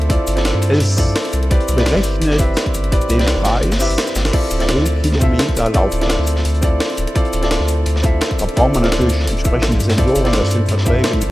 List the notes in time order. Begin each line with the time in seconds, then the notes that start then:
Already playing: D2 C4 E4 F4 A4 D5 E5
0.02 closed hi-hat
0.09 C4 E4 F4 A4 D5, kick, closed hi-hat
0.27 G1, closed hi-hat, shaker
0.36 C4 E4 F4 A4 D5, snare, closed hi-hat
0.45 snare, closed hi-hat
0.55 G2
0.62 closed hi-hat, shaker
0.73 snare
0.80 G2, closed hi-hat
0.90 closed hi-hat
0.97 C4 E4 F4 A4 D5, kick, closed hi-hat, shaker
1.07 G2
1.16 snare, closed hi-hat, open hi-hat
1.25 closed hi-hat
1.33 C2, closed hi-hat, shaker
1.43 closed hi-hat
1.50 C4 E4 G4 B4 D5, kick, closed hi-hat
1.60 closed hi-hat
1.69 C2, closed hi-hat, shaker
1.77 C4 E4 G4 B4 D5, snare, closed hi-hat
1.86 snare, closed hi-hat
1.95 G1, snare
2.04 closed hi-hat, shaker
2.21 G1, closed hi-hat
2.31 snare
2.38 C4 E4 G4 B4 E5, kick, closed hi-hat, shaker
2.49 G1
2.57 snare, closed hi-hat
2.66 kick, closed hi-hat
2.75 G1, closed hi-hat, shaker
2.84 closed hi-hat
2.92 C4 E4 G4 B4 D5, kick, closed hi-hat
3.02 closed hi-hat, shaker
3.10 C2, closed hi-hat, shaker
3.18 C4 E4 G4 B4 D5, snare, closed hi-hat
3.27 snare, closed hi-hat
3.37 G1
3.45 snare, closed hi-hat, shaker
3.54 snare
3.63 G1, closed hi-hat
3.72 snare, closed hi-hat, shaker
3.79 C4 E4 G4 B4 E5, snare, closed hi-hat, shaker
3.90 G1, closed hi-hat
3.98 snare, closed hi-hat
4.07 snare, closed hi-hat, shaker
4.15 G1, snare, closed hi-hat, shaker
4.25 snare, closed hi-hat
4.33 C4 E4 F4 A4 D5, kick, closed hi-hat, crash
4.43 closed hi-hat
4.51 D1, closed hi-hat, shaker
4.59 C4 E4 F4 A4 D5, snare, closed hi-hat
4.69 snare, closed hi-hat
4.78 D2, snare
4.86 closed hi-hat, shaker
5.04 D2, closed hi-hat
5.13 snare
5.20 C4 E4 F4 A4 E5, kick, closed hi-hat, shaker
5.31 D2
5.39 snare, closed hi-hat
5.48 kick, closed hi-hat
5.57 D1, closed hi-hat, shaker
5.66 closed hi-hat
5.74 C4 E4 F4 A4 D5, kick, closed hi-hat
5.92 D1, closed hi-hat, shaker
6.00 C4 E4 F4 A4 D5, snare, closed hi-hat
6.09 snare, closed hi-hat
6.19 D2
6.27 closed hi-hat, shaker
6.36 snare
6.45 D2, closed hi-hat
6.54 closed hi-hat
6.61 C4 E4 F4 A4 D5, kick, closed hi-hat, shaker
6.72 D2
6.80 snare, closed hi-hat, open hi-hat
6.90 closed hi-hat
6.97 D1, closed hi-hat, shaker
7.07 closed hi-hat
7.15 C4 E4 F4 A4 D5, kick, closed hi-hat
7.25 closed hi-hat
7.33 D1, closed hi-hat, shaker
7.41 C4 E4 F4 A4 D5, snare, closed hi-hat
7.51 snare, closed hi-hat
7.60 D2, snare
7.68 closed hi-hat, shaker
7.86 D2, closed hi-hat
7.96 snare
8.03 C4 E4 F4 A4 E5, kick, closed hi-hat, shaker
8.13 D2
8.21 snare, closed hi-hat
8.31 kick, closed hi-hat
8.39 D1, closed hi-hat, shaker
8.49 closed hi-hat
8.56 C4 E4 F4 A4 D5, kick, closed hi-hat
8.75 D1, closed hi-hat, shaker
8.83 C4 E4 F4 A4 D5, snare, closed hi-hat
8.92 snare, closed hi-hat
9.01 D2, shaker
9.10 closed hi-hat, shaker
9.20 snare
9.27 D1, closed hi-hat
9.37 closed hi-hat
9.44 C4 E4 F4 A4 E5, kick, closed hi-hat, shaker
9.55 A1
9.62 snare, closed hi-hat
9.72 kick, snare, closed hi-hat, shaker
9.80 G2, closed hi-hat, shaker
9.90 snare, closed hi-hat
9.97 C4 E4 F4 A4 D5, kick, closed hi-hat
10.07 closed hi-hat
10.16 G1, closed hi-hat, shaker
10.24 C4 E4 F4 A4 D5, snare, closed hi-hat
10.33 snare, closed hi-hat
10.43 G2, snare
10.51 closed hi-hat, shaker
10.69 G2, closed hi-hat
10.78 snare
10.85 C4 E4 F4 A4 E5, kick, closed hi-hat, shaker
10.96 G2
11.04 snare, closed hi-hat
11.13 kick, closed hi-hat
11.21 G1, closed hi-hat, shaker